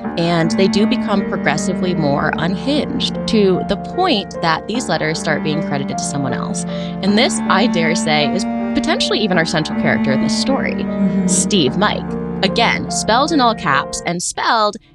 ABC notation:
X:1
M:6/8
L:1/8
Q:3/8=51
K:Bb
V:1 name="Felt piano"
D,, B,, e B e E | D,, B, c f B c | D,, A, d f A d | D,, G, d f G d |
D,, B,, e B e E | D,, B, c f B c |]
V:2 name="Cello" clef=bass
z A,2 G,3 | F,4- F, z | z G,2 F,3 | A,3 B,3 |
z A,2 G,3 | F,4- F, z |]
V:3 name="Double bass" clef=bass
D,,6- | D,,6 | D,,6- | D,,6 |
D,,6- | D,,6 |]